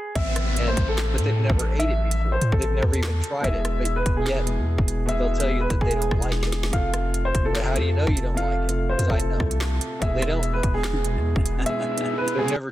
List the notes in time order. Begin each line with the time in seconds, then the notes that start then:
Already playing: G#4
0.15 A1 E5, kick, closed hi-hat, downlifter
0.36 cross-stick, closed hi-hat
0.57 closed hi-hat
0.68 C5
0.77 A1, kick, closed hi-hat
0.88 A4
0.98 snare, clap, closed hi-hat
1.18 A2, closed hi-hat
1.50 A1, kick
1.59 closed hi-hat
1.79 E5, closed hi-hat
2.11 closed hi-hat
2.32 C5
2.41 A2, closed hi-hat
2.52 A1 A4, kick
2.62 closed hi-hat
2.83 E2, kick, cross-stick
2.93 closed hi-hat
3.03 snare, clap
3.24 closed hi-hat
3.41 E1 B2 G#3 E4 E5, kick, closed hi-hat
3.46 G#4
3.65 cross-stick, closed hi-hat
3.85 closed hi-hat
3.96 B4
4.06 E1, kick, closed hi-hat
4.14 B2 G#3 E4 G#4
4.20 G#4
4.26 snare, clap, closed hi-hat
4.44 B2 G#3 E4, closed hi-hat
4.49 G#4
4.58 E2
4.78 E1, kick
4.88 closed hi-hat
5.06 B2 G#3 E4 E5, closed hi-hat
5.11 G#4
5.38 B2 G#3 E4, closed hi-hat
5.43 G#4
5.61 B4
5.70 E1, kick, closed hi-hat
5.78 E1 B2 G#3 E4 G#4, kick
5.83 G#4
5.91 closed hi-hat
6.02 closed hi-hat
6.08 E1 B2 G#3 E4, kick, cross-stick
6.14 G#4
6.22 closed hi-hat
6.32 snare
6.43 snare
6.52 snare, closed hi-hat
6.63 snare
6.70 F1 C3 A3 F4 F5, kick, closed hi-hat
6.76 A4
6.94 cross-stick, closed hi-hat
7.14 closed hi-hat
7.25 C5
7.35 F1, kick, closed hi-hat
7.43 C3 A3 F4 A4
7.48 A4
7.55 snare, clap, closed hi-hat
7.73 F2 C3 A3 F4, closed hi-hat
7.78 A4
8.07 F1, kick
8.17 closed hi-hat
8.34 C3 A3 F4 F5, closed hi-hat
8.40 A4
8.66 C3 A3 F4, closed hi-hat
8.71 A4
8.89 C5
8.99 F2, closed hi-hat
9.07 F1 C3 A3 F4, kick
9.11 A4
9.20 closed hi-hat
9.38 C2 C3 A3 F4, kick, cross-stick
9.43 A4
9.51 closed hi-hat
9.61 snare, clap
9.81 closed hi-hat
10.00 E1 B2 G#3 E4 E5, kick, closed hi-hat, riser
10.05 G#4
10.22 cross-stick, closed hi-hat
10.43 closed hi-hat
10.53 B4
10.63 E1, kick, closed hi-hat
10.72 B2 G#3 E4 G#4
10.77 G#4
10.84 snare, clap, closed hi-hat
11.02 B2 G#3 E4, closed hi-hat
11.08 G#4
11.15 E2
11.36 E1, kick
11.46 closed hi-hat
11.64 B2 G#3 E4 E5, closed hi-hat
11.69 G#4
11.96 B2 G#3 E4, closed hi-hat
12.01 G#4
12.18 B4
12.28 closed hi-hat
12.36 B2 G#3 E4 G#4
12.41 G#4
12.48 closed hi-hat